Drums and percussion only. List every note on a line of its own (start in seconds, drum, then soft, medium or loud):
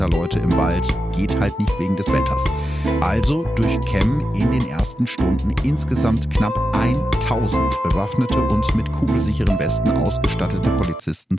0.12 kick loud
0.12 closed hi-hat medium
0.51 closed hi-hat medium
0.70 closed hi-hat soft
0.89 kick loud
0.89 cross-stick loud
0.89 closed hi-hat medium
1.29 closed hi-hat medium
1.48 closed hi-hat soft
1.67 kick loud
1.67 closed hi-hat loud
2.06 closed hi-hat medium
2.27 closed hi-hat medium
2.46 kick loud
2.46 cross-stick loud
2.46 closed hi-hat medium
2.84 open hi-hat medium
3.05 closed hi-hat medium
3.23 kick loud
3.23 closed hi-hat medium
3.62 closed hi-hat medium
3.82 closed hi-hat soft
4.01 kick loud
4.01 cross-stick loud
4.01 closed hi-hat medium
4.40 closed hi-hat medium
4.60 cross-stick medium
4.60 closed hi-hat medium
4.79 kick loud
4.79 closed hi-hat loud
5.18 closed hi-hat medium
5.39 closed hi-hat medium
5.58 kick loud
5.58 cross-stick loud
5.58 closed hi-hat medium
5.96 open hi-hat medium
6.17 closed hi-hat medium
6.35 kick loud
6.35 closed hi-hat medium
6.75 closed hi-hat medium
6.94 closed hi-hat soft
7.13 kick loud
7.13 cross-stick loud
7.13 closed hi-hat medium
7.52 closed hi-hat medium
7.72 cross-stick medium
7.72 closed hi-hat medium
7.90 kick loud
7.90 closed hi-hat medium
8.29 closed hi-hat medium
8.50 closed hi-hat medium
8.69 kick loud
8.69 cross-stick loud
8.69 closed hi-hat medium
9.08 open hi-hat medium
9.28 closed hi-hat medium
9.47 kick loud
9.47 closed hi-hat medium
9.86 closed hi-hat medium
10.05 closed hi-hat soft
10.24 kick medium
10.24 cross-stick loud
10.24 closed hi-hat medium
10.63 closed hi-hat medium
10.83 cross-stick medium
10.83 closed hi-hat medium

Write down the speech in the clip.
da Leute im Wald? Geht halt nicht wegen des Wetters. Also durchkämmen in den ersten Stunden insgesamt knapp 1000 bewaffnete und mit kugelsicheren Westen ausgestattete Polizisten